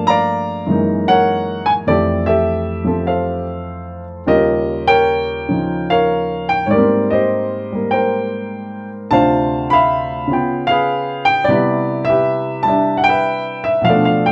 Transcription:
0.00 0.67 G2 soft
0.00 0.68 F3 soft
0.00 0.69 A3 soft
0.00 0.68 A#3 soft
0.07 0.65 D5 medium
0.07 0.64 F5 medium
0.07 1.10 A#5 medium
0.66 1.86 F#2 soft
0.66 1.86 E3 soft
0.66 1.87 G#3 soft
0.66 1.88 A#3 soft
0.71 1.89 D#4 soft
1.08 1.84 A#4 medium
1.08 1.84 C#5 medium
1.08 1.69 F#5 medium
1.66 1.71 G#5 medium
1.87 4.27 F2 soft
1.87 4.27 E3 soft
1.87 4.27 A3 soft
1.87 2.25 G4 medium
1.87 2.26 A4 medium
1.87 2.28 D5 medium
2.26 3.43 G4 medium
2.26 2.86 A4 medium
2.26 3.08 E5 medium
2.84 4.26 F3 soft
2.84 4.27 C4 soft
2.84 3.06 A4 soft
3.07 4.23 A4 soft
3.07 4.23 C5 soft
3.07 4.03 F5 medium
4.26 6.71 D#2 soft
4.26 5.47 C#3 soft
4.26 6.69 G3 soft
4.26 6.71 F4 soft
4.26 5.45 G4 medium
4.26 4.86 A#4 medium
4.26 4.90 D#5 medium
4.88 5.89 A#4 medium
4.88 5.90 C#5 medium
4.88 5.86 G5 medium
5.48 6.71 C#3 soft
5.48 6.72 F3 soft
5.48 6.73 D#4 soft
5.90 6.68 A#4 medium
5.90 6.65 C#5 medium
5.90 6.47 F5 medium
6.49 6.66 G5 medium
6.66 9.10 G#2 soft
6.66 6.71 C#5 medium
6.71 7.71 G3 soft
6.71 7.11 G4 soft
6.71 7.88 A#4 medium
6.71 7.13 D5 medium
6.75 7.73 A#3 soft
6.75 9.15 C4 medium
7.10 8.29 G4 medium
7.10 7.91 C5 medium
7.10 7.94 D#5 medium
7.72 9.12 G3 soft
7.72 9.13 A#3 soft
7.91 9.08 A#4 soft
7.91 9.08 C5 soft
7.91 8.88 G5 medium
9.11 10.30 D2 soft
9.11 10.30 C3 soft
9.11 10.30 D4 soft
9.11 10.30 F4 soft
9.11 10.27 C5 medium
9.11 9.71 F5 medium
9.11 9.66 A5 medium
9.70 10.27 E5 medium
9.70 10.65 F5 medium
9.70 10.72 B5 medium
10.27 11.48 C#3 soft
10.27 11.48 B3 soft
10.27 11.49 F4 soft
10.33 11.24 G5 medium
10.67 11.45 G#4 medium
10.67 11.45 B4 medium
10.67 11.24 F5 medium
11.25 11.48 G5 medium
11.44 13.88 C3 soft
11.44 12.02 D5 medium
11.49 12.63 G3 soft
11.49 13.89 B3 soft
11.49 13.89 E4 soft
11.49 12.08 G4 medium
11.49 12.08 B4 medium
12.05 12.62 E5 medium
12.09 13.25 G4 medium
12.09 13.07 B4 medium
12.63 13.87 G3 soft
12.63 12.97 A5 medium
12.68 13.89 D4 soft
12.68 13.08 E5 medium
12.97 13.08 F#5 medium
13.04 13.62 G5 medium
13.08 13.85 B4 medium
13.08 13.62 E5 medium
13.64 13.85 E5 medium
13.81 14.32 B2 soft
13.81 14.32 F3 soft
13.81 14.04 F5 medium
13.89 14.32 A3 soft
13.89 14.32 D4 medium
13.89 14.32 A4 medium
13.89 14.32 D5 medium
14.05 14.28 F5 medium
14.26 14.32 G5 medium

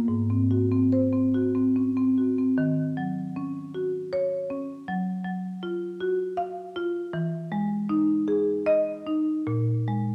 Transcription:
0.08 2.53 G#2 medium
0.30 0.63 C4 medium
0.51 0.83 F#4 medium
0.71 1.04 C4 medium
0.92 1.25 C5 medium
1.13 1.45 C4 medium
1.34 1.67 F#4 medium
1.55 1.88 C4 medium
1.76 1.96 C#4 soft
1.97 2.30 C4 medium
2.18 2.50 F#4 soft
2.39 2.58 C4 soft
2.58 4.84 D#3 medium
2.97 3.58 F#3 medium
3.36 3.97 C#4 medium
3.75 4.35 F#4 medium
4.13 4.73 C#5 medium
4.50 4.88 C#4 medium
4.88 5.24 F#3 medium
5.25 5.85 F#3 medium
5.63 6.23 F4 medium
6.00 6.60 F#4 medium
6.37 6.98 F5 loud
6.76 7.14 F4 medium
7.13 9.42 E3 medium
7.52 8.12 G#3 medium
7.89 8.51 D#4 medium
8.28 8.90 G#4 medium
8.66 9.30 D#5 loud
9.07 9.46 D#4 medium
9.47 10.15 A#2 medium
9.88 10.15 G#3 medium

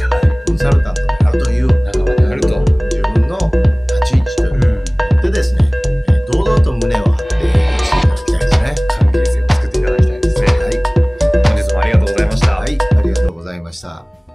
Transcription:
0.00 0.17 B1 medium
0.11 0.13 B4 medium
0.11 cowbell medium
0.23 0.32 B1 medium
0.23 0.26 B4 medium
0.23 kick loud
0.47 0.56 A1 loud
0.47 closed hi-hat medium
0.47 low bongo medium
0.60 1.15 F#1 medium
0.60 0.63 B4 loud
0.72 kick loud
0.72 closed hi-hat soft
0.96 1.00 B4 medium
0.96 closed hi-hat medium
1.09 cowbell medium
1.21 kick loud
1.33 1.88 B1 medium
1.33 1.37 B4 medium
1.33 low bongo medium
1.45 closed hi-hat medium
1.69 1.73 B4 medium
1.69 kick loud
1.94 2.11 F#1 medium
1.94 2.02 F#4 medium
1.94 closed hi-hat medium
2.07 2.14 F#4 medium
2.07 2.10 B4 loud
2.18 2.27 B1 medium
2.18 kick loud
2.43 2.51 A1 medium
2.43 2.80 A4 medium
2.43 2.46 B4 medium
2.43 closed hi-hat medium
2.43 low bongo medium
2.56 3.10 F#1 medium
2.67 kick medium
2.67 closed hi-hat soft
2.80 2.83 B4 medium
2.91 closed hi-hat medium
2.91 low bongo soft
3.04 cowbell medium
3.16 3.19 B4 medium
3.16 kick loud
3.16 low bongo medium
3.40 3.49 A1 medium
3.40 closed hi-hat medium
3.53 4.07 B1 medium
3.53 3.56 B4 medium
3.53 low bongo soft
3.65 kick loud
3.89 3.92 B4 medium
3.89 closed hi-hat medium
4.02 cowbell medium
4.13 4.22 B1 loud
4.13 kick loud
4.26 4.29 B4 medium
4.38 4.46 A1 loud
4.38 closed hi-hat medium
4.38 low bongo medium
4.51 5.05 F#1 medium
4.62 4.65 B4 medium
4.62 kick medium
4.62 closed hi-hat soft
4.87 closed hi-hat medium
4.99 5.02 B4 medium
4.99 cowbell medium
5.11 kick loud
5.24 5.78 B1 medium
5.24 low bongo medium
5.35 5.39 B4 medium
5.35 closed hi-hat medium
5.60 kick loud
5.73 5.76 B4 medium
5.84 6.01 F#1 medium
5.84 closed hi-hat medium
6.08 6.17 B1 medium
6.08 6.12 B4 medium
6.08 kick loud
6.33 6.42 A1 medium
6.33 closed hi-hat medium
6.33 low bongo medium
6.46 7.00 F#1 medium
6.46 6.49 B4 loud
6.57 kick medium
6.57 closed hi-hat soft
6.82 6.85 B4 medium
6.82 closed hi-hat medium
6.82 low bongo soft
6.95 cowbell medium
7.06 kick loud
7.06 reverse cymbal medium
7.06 low bongo medium
7.19 7.22 B4 medium
7.19 closed hi-hat soft
7.30 7.39 A1 medium
7.30 7.35 B4 medium
7.30 closed hi-hat medium
7.43 7.85 B1 medium
7.43 low bongo medium
7.55 7.58 B4 medium
7.55 kick loud
7.68 zap medium
7.79 7.81 F#4 medium
7.79 closed hi-hat medium
7.92 8.00 F#1 medium
7.92 7.94 B5 medium
7.92 cowbell medium
8.03 8.12 B1 medium
8.03 8.07 B4 medium
8.03 kick loud
8.17 cabasa soft
8.28 8.37 A1 loud
8.28 closed hi-hat medium
8.28 low bongo medium
8.28 cabasa soft
8.41 8.95 F#1 medium
8.41 8.44 B4 medium
8.41 cabasa soft
8.52 kick loud
8.52 clap medium
8.52 closed hi-hat soft
8.52 cabasa soft
8.77 8.80 B4 medium
8.77 closed hi-hat medium
8.77 cabasa soft
8.90 cowbell medium
8.90 cabasa soft
9.01 kick loud
9.14 9.68 B1 medium
9.14 9.17 B4 loud
9.14 low bongo medium
9.25 closed hi-hat medium
9.25 cabasa soft
9.50 9.53 B4 medium
9.50 kick loud
9.50 clap medium
9.74 9.91 F#1 medium
9.74 9.83 F#4 medium
9.74 closed hi-hat medium
9.74 cabasa soft
9.87 9.95 F#4 medium
9.87 9.90 B4 loud
9.99 10.07 B1 loud
9.99 kick loud
10.23 10.32 A1 loud
10.23 10.26 B4 medium
10.23 closed hi-hat medium
10.23 low bongo medium
10.23 cabasa soft
10.36 10.90 F#1 medium
10.36 10.43 B4 medium
10.36 cabasa soft
10.47 10.56 B4 medium
10.47 kick loud
10.47 clap medium
10.47 closed hi-hat soft
10.47 cabasa soft
10.60 10.63 B4 medium
10.72 closed hi-hat medium
10.72 low bongo medium
10.72 cabasa soft
10.85 cowbell medium
10.85 cabasa soft
10.96 11.00 B4 medium
10.96 kick loud
10.96 low bongo medium
11.21 11.29 A1 medium
11.21 11.69 D5 medium
11.21 closed hi-hat medium
11.21 cabasa soft
11.34 11.88 B1 medium
11.34 11.37 B4 loud
11.34 low bongo medium
11.45 kick loud
11.45 clap medium
11.69 11.73 B4 medium
11.69 closed hi-hat medium
11.82 cowbell medium
11.94 12.03 B1 loud
11.94 kick loud
12.07 12.10 B4 medium
12.07 cabasa soft
12.18 12.27 A1 medium
12.18 closed hi-hat medium
12.18 low bongo medium
12.18 cabasa soft
12.31 12.85 F#1 medium
12.31 cabasa soft
12.42 12.46 B4 medium
12.42 kick loud
12.42 clap medium
12.42 closed hi-hat soft
12.42 cabasa soft
12.67 closed hi-hat medium
12.67 cabasa soft
12.80 12.83 B4 medium
12.80 cowbell medium
12.80 cabasa soft
12.91 kick loud
13.04 13.29 B1 medium
13.04 low bongo medium
13.16 13.19 B4 medium
13.16 closed hi-hat medium
13.16 cabasa soft

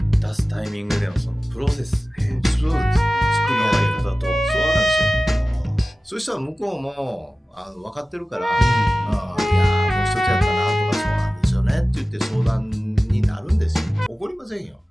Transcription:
0.00 0.23 G#1 medium
0.13 kick medium
0.13 closed hi-hat medium
0.39 0.61 G#1 medium
0.39 kick medium
0.39 closed hi-hat soft
0.64 snare soft
0.64 closed hi-hat soft
0.90 1.01 G#1 medium
0.90 snare medium
0.90 closed hi-hat medium
1.16 2.06 A#1 medium
1.16 kick medium
1.16 closed hi-hat soft
1.42 closed hi-hat medium
1.67 kick medium
1.67 snare soft
1.67 closed hi-hat medium
1.93 kick medium
1.93 closed hi-hat medium
2.18 2.30 G#1 medium
2.18 closed hi-hat medium
2.30 2.42 A#1 medium
2.44 2.78 A#1 medium
2.44 snare loud
2.44 closed hi-hat medium
2.70 2.98 F#4 medium
2.70 closed hi-hat medium
2.82 3.05 G#1 medium
2.96 3.49 A#4 loud
2.96 kick medium
2.96 closed hi-hat medium
3.21 3.44 G#1 medium
3.21 kick medium
3.21 closed hi-hat medium
3.47 3.99 B4 medium
3.47 closed hi-hat medium
3.72 3.84 G#1 medium
3.72 snare medium
3.72 closed hi-hat medium
3.98 4.89 A#1 medium
3.98 closed hi-hat soft
4.23 4.51 C#5 medium
4.23 closed hi-hat medium
4.49 5.52 D#5 loud
4.49 closed hi-hat medium
4.75 kick medium
4.75 closed hi-hat medium
5.00 5.12 G#1 medium
5.00 closed hi-hat medium
5.13 5.25 A#1 medium
5.27 5.61 A#1 medium
5.27 snare medium
5.27 closed hi-hat medium
5.53 closed hi-hat medium
5.65 5.76 G#1 medium
5.79 kick medium
5.79 crash medium
8.36 9.08 A#4 medium
8.61 9.12 G#1 medium
8.61 kick medium
8.61 crash medium
8.87 kick medium
8.87 closed hi-hat soft
9.12 9.46 F#1 medium
9.12 kick medium
9.12 closed hi-hat soft
9.37 9.91 G#4 medium
9.37 snare loud
9.37 closed hi-hat medium
9.51 9.85 F#2 medium
9.64 kick medium
9.64 snare soft
9.64 closed hi-hat soft
9.88 10.11 G#1 medium
9.88 10.15 F#4 medium
9.88 closed hi-hat medium
10.15 10.42 F#4 medium
10.15 closed hi-hat medium
10.27 10.65 F#2 medium
10.41 10.92 G#4 medium
10.41 kick medium
10.41 snare soft
10.41 closed hi-hat medium
10.65 10.88 G#2 medium
10.65 snare soft
10.65 closed hi-hat medium
10.92 11.28 D#4 medium
10.92 snare loud
10.92 closed hi-hat medium
11.05 11.27 G#1 medium
11.18 closed hi-hat medium
11.43 11.89 B1 medium
11.43 kick loud
11.43 closed hi-hat medium
11.69 kick medium
11.69 closed hi-hat medium
11.94 12.28 G#1 medium
11.94 snare soft
11.94 closed hi-hat medium
12.21 snare loud
12.21 closed hi-hat medium
12.33 12.55 B1 medium
12.46 kick medium
12.46 closed hi-hat medium
12.72 12.94 G#2 medium
12.72 closed hi-hat medium
12.98 kick medium
12.98 closed hi-hat medium
13.09 13.32 G#2 medium
13.23 kick medium
13.23 closed hi-hat medium
13.49 13.83 D#2 medium
13.49 closed hi-hat medium
13.75 snare loud
13.75 closed hi-hat medium
13.87 14.06 G#1 medium
14.00 14.06 B4 loud
14.00 closed hi-hat medium

